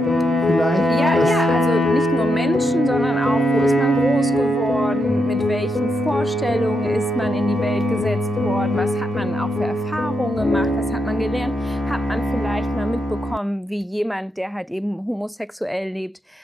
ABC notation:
X:1
M:7/8
L:1/8
Q:1/4=83
K:C#m
V:1 name="Felt piano"
B, G B, G B, G B, | B, G B, G B, G B, | B, G B, G B, G B, | B, G B, G B, G B, |
[CEGc]6- [CEGc] |]
V:2 name="Cello" clef=bass
E,6- E, | C,6- C, | G,,6- G,,- | G,,6- G,, |
C,,6- C,, |]